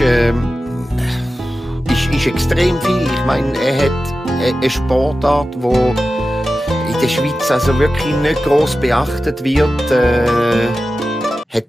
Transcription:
0.00 0.44 E1 loud
0.00 0.41 E3 medium
0.00 1.35 B3 medium
0.00 1.34 E4 medium
0.42 0.81 B3 medium
0.42 0.81 E4 soft
0.42 0.81 G#4 medium
0.66 0.83 B1 medium
0.90 1.24 B1 medium
0.90 1.37 B2 medium
1.39 1.60 G#1 medium
1.39 1.77 B3 soft
1.39 1.77 E4 soft
1.39 1.77 G#4 soft
1.63 1.84 E1 medium
1.86 2.20 E1 loud
1.86 2.33 E3 medium
1.86 2.10 E3 medium
1.86 2.12 G#4 medium
2.12 2.57 E3 medium
2.12 2.56 A4 medium
2.34 2.69 E1 loud
2.34 2.72 B3 soft
2.34 2.73 E4 soft
2.34 2.73 G#4 medium
2.60 2.82 G#3 medium
2.60 2.84 B4 medium
2.82 3.50 B1 medium
2.82 3.29 B2 medium
2.82 3.06 B3 medium
2.82 3.05 D5 loud
3.06 3.52 G#3 medium
3.06 3.51 C5 medium
3.30 3.69 B3 medium
3.30 3.69 E4 soft
3.30 3.69 G#4 medium
3.55 3.77 G#3 medium
3.55 3.80 B4 medium
3.79 4.13 F1 loud
3.79 4.23 F3 medium
3.79 4.25 F3 medium
3.79 4.27 A4 loud
4.25 4.61 F1 loud
4.25 5.43 F3 medium
4.25 4.65 A3 medium
4.25 4.64 C4 medium
4.25 4.64 F4 soft
4.25 5.43 G#4 medium
4.75 5.42 C2 medium
4.75 5.21 C3 medium
5.23 5.61 C4 soft
5.23 5.62 F4 soft
5.23 5.62 A4 medium
5.70 6.05 A1 loud
5.70 6.17 A3 medium
5.74 5.95 E3 medium
5.74 5.97 A4 medium
5.96 6.40 A3 medium
5.96 6.41 C5 loud
6.18 6.53 A1 medium
6.18 6.57 E4 soft
6.18 6.57 A4 soft
6.18 6.57 C5 medium
6.44 6.66 B3 medium
6.44 6.67 D5 loud
6.67 7.34 E2 medium
6.67 7.14 E3 medium
6.67 6.90 A3 medium
6.67 6.93 C5 medium
6.93 7.14 G#3 medium
6.93 7.15 B4 medium
7.15 7.38 A3 medium
7.15 7.53 E4 soft
7.15 7.54 A4 soft
7.15 7.54 C5 soft
7.15 7.39 C5 medium
7.39 7.61 B3 medium
7.39 7.62 D5 loud
7.63 7.96 F1 loud
7.63 8.10 F3 medium
7.63 7.97 A3 medium
7.63 7.98 C5 medium
7.99 8.32 G#3 medium
7.99 8.33 B4 medium
8.11 8.44 F1 loud
8.11 8.49 F4 medium
8.11 8.50 A4 soft
8.11 8.50 C5 medium
8.34 8.57 A3 medium
8.34 8.58 C5 medium
8.58 9.26 C2 medium
8.58 9.05 C3 medium
8.58 9.27 F3 medium
8.58 9.28 B4 medium
9.07 9.46 F4 soft
9.07 9.46 A4 soft
9.07 9.46 C5 medium
9.55 9.89 D2 loud
9.55 10.02 D3 medium
9.55 9.78 F3 medium
9.55 9.78 A4 medium
9.79 10.24 A3 medium
9.79 10.27 C5 loud
10.03 10.37 D2 loud
10.03 10.41 D4 soft
10.03 10.42 F4 soft
10.03 10.42 A4 medium
10.26 10.49 B3 medium
10.26 10.50 D5 loud
10.51 11.19 A1 medium
10.51 10.98 A3 medium
10.51 10.74 A3 medium
10.51 10.76 C5 medium
10.74 10.97 G#3 medium
10.74 10.98 B4 medium
10.98 11.20 A3 medium
10.98 11.38 D4 soft
10.98 11.38 F4 soft
10.98 11.38 A4 medium
10.98 11.24 C5 medium
11.21 11.27 B3 medium
11.21 11.30 D5 medium
11.28 11.32 C4 medium
11.28 11.36 E5 medium
11.32 11.43 B3 medium
11.37 11.43 D5 medium

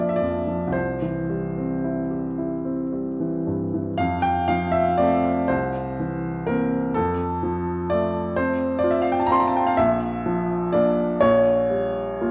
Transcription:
0.00 0.70 A#1 medium
0.00 0.37 F3 soft
0.00 0.76 A#3 soft
0.00 0.76 D4 soft
0.00 0.76 F4 medium
0.00 0.16 D5 medium
0.00 0.09 E5 medium
0.09 0.17 E5 medium
0.16 0.74 D5 medium
0.21 0.64 F2 soft
0.47 0.74 F3 soft
0.67 3.92 C2 soft
0.72 3.46 C5 medium
1.02 1.46 E3 soft
1.30 1.73 G3 soft
1.58 2.00 C4 soft
1.84 2.27 E4 soft
2.11 2.53 G4 soft
2.38 2.81 E4 soft
2.65 3.08 C4 soft
2.92 3.36 G3 soft
3.20 3.63 E3 soft
3.47 3.89 G2 soft
3.74 3.99 E3 soft
3.98 5.46 F2 medium
3.98 4.23 F5 medium
4.22 4.48 G5 medium
4.48 5.30 F3 soft
4.48 4.74 F5 medium
4.72 4.98 E5 medium
4.98 5.46 A3 soft
4.98 5.46 C4 soft
4.98 5.49 D5 medium
5.48 6.91 C2 medium
5.48 6.46 C5 medium
6.00 6.76 E3 soft
6.47 6.92 A#3 soft
6.47 6.92 C4 soft
6.47 6.95 A#4 medium
6.94 9.73 F2 medium
6.94 7.90 A4 medium
7.43 8.18 F3 medium
7.90 8.65 A3 medium
7.90 8.36 D5 medium
8.36 9.12 C4 medium
8.36 8.78 C5 medium
8.79 8.92 D5 medium
8.84 9.58 F4 medium
8.91 9.02 E5 medium
9.02 9.11 F5 medium
9.12 9.20 G5 medium
9.20 9.27 A5 medium
9.27 9.77 C4 medium
9.27 9.34 A#5 medium
9.32 9.40 C6 medium
9.40 9.48 A#5 medium
9.48 9.57 A5 medium
9.56 9.67 G5 medium
9.67 9.77 F5 medium
9.77 11.18 A#1 medium
9.77 10.73 E5 loud
10.26 11.03 F3 medium
10.73 11.18 A#3 soft
10.73 11.18 D4 medium
10.73 11.21 D5 medium
11.21 12.30 A#1 medium
11.21 12.30 C#5 loud
11.70 12.30 G3 soft
12.21 12.30 A#3 soft
12.21 12.30 F4 soft

